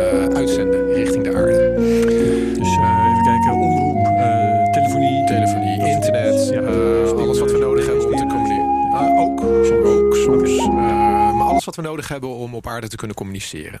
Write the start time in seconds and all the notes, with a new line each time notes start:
Already playing: B1 G#3 F4 C#5
0.11 C#4 B4
0.52 G#4
0.95 C#4
1.36 A#1 C5
1.77 A#3 A#4
2.20 C#4 F#4
2.61 F#2 A#5
3.06 A#3
3.49 D#4 F#4 F#5
3.94 G#2 F5
4.41 G#3
4.87 C#4 F4
5.31 G#2
5.56 F#5
5.77 G#3 F5
6.01 D#5
6.22 C4 D#4 C#5
6.46 C5
6.68 C#2 A#4
7.17 G#3 G#4
7.66 F4
8.14 C#4 G#5
8.58 G#4
9.00 C#4 F5
9.42 C#2 A#4
9.83 G#3 G#4
10.24 C4 F#4
10.59 A#5
10.65 C#2 G#5
11.08 G#3
11.50 C#4 F4 F5